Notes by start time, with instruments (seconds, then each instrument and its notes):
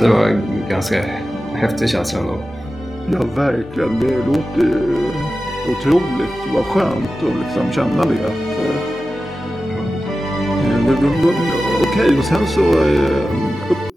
Already playing: double bass section C2, harp C3 G3 C4 G5, viola section G3, violin section E5 G5
0.07 cello section E4, harp G4
0.17 cello section D4
0.27 cello section E4
0.37 double bass section D2, harp D3, viola section B3, cello section D4, violin section D5 G5
0.66 harp D4
0.94 harp G3
1.50 viola section A3, harp B4
1.78 harp G4
2.07 viola section B3, harp G5
2.36 harp B5
2.63 harp D3, viola section C4, violin section F#5
2.91 harp D4
3.19 harp A3, viola section D4
3.46 harp F#4
3.73 double bass section G1, harp G2, viola section B3, cello section D4, violin section D5 B5
4.01 harp D3
4.31 harp B3, violin section G5
4.61 harp G4
4.90 viola section A3, cello section B4, harp D5, violin section G5 B5
5.18 harp B4
5.45 viola section G3, harp G5, violin section A5
5.72 harp D6
5.98 cello section G4, harp B4, violin section G5 B5
6.24 harp D5
6.50 harp B3
6.75 harp D3, cello section E4, violin section E5
7.02 double bass section F#1, harp F#2, viola section B3, cello section D#4, violin section D#5 A5
7.27 harp F#3
7.54 harp C4
7.79 cello section D4, harp A4, violin section D5
8.06 viola section A3, cello section D#4, harp C5, violin section D#5 F#5
8.31 harp A4
8.56 viola section C4, harp A5
8.81 harp C6
9.06 viola section B3, harp C5, violin section F#5
9.32 harp A4
9.56 viola section A3, harp C4
9.81 harp F#3
10.06 double bass section G1, harp G2, viola section G3, cello section D4, violin section D5 B5
10.32 harp D3
10.60 viola section F#3, violin section A5
10.87 harp G4
11.07 cello section C5
11.13 double bass section C2, harp C3, viola section G3, cello section B4, violin section G5 B5
11.41 harp G3
11.67 viola section A3, harp E4, violin section A5
11.92 harp G4
12.18 double bass section D2, harp D3, viola section B3, cello section A4, violin section A5
12.46 harp A3
12.73 viola section E4, harp E4
13.02 harp F#4
13.29 double bass section G2, harp G2, timpani G2, viola section D4, cello section A4, violin section A5 B5
13.59 harp D3